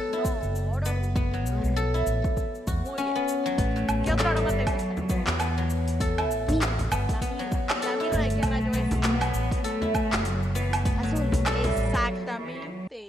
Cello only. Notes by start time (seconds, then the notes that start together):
3.58 A3
4.18 G3
4.79 F#3
5.10 E3
8.13 A3
9.03 B3
9.64 A3
10.25 F#3
10.55 E3
10.85 A3
11.46 G3
12.07 F#3
12.37 E3
12.67 F#3